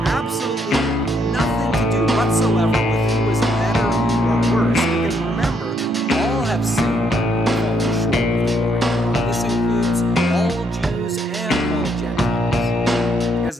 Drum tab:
HH |x-xxx-x-x-x-x-x-|x-x-x-xxx-x-x-x-|x-xxx-x-x-x-x-x-|x-x-x-xxx-x-x-x-|
SD |----o-------o---|----o-------o---|----o-------o-o-|----o-------o---|
BD |o-------o-o-----|o-----o---------|o-------o-o-----|o-----o---------|

HH |x-xxx-x-x-x-x-x-|
SD |----o-------o---|
BD |o-------o-o-----|